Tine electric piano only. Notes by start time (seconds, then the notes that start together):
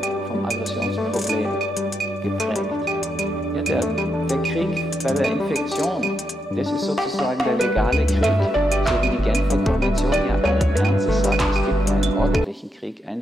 0.03 G4
0.35 G3
0.82 G2
0.98 A3
1.13 G3
1.29 D4
1.45 G4
1.77 G3
2.24 G2
2.40 A3
2.56 G3
2.71 D4
2.87 G4
3.19 G3
3.66 G2
3.82 A3
3.98 G3
4.14 D4
4.29 G4
4.61 G3
5.08 G2
5.24 A3
5.40 G3
5.56 D4
5.71 G4
6.03 G3
6.50 G2
6.66 D4
6.82 G3
6.98 G4
7.14 G3
7.45 A3
7.61 G3
8.08 G2
8.24 A3
8.40 G3
8.56 D4
8.72 G4
9.03 G3
9.50 G2
9.66 A3
9.82 G3
9.98 D4
10.14 G4
10.45 G3
10.92 G2
11.08 A3
11.24 G3
11.40 D4
11.56 G4
11.87 G3
12.35 G2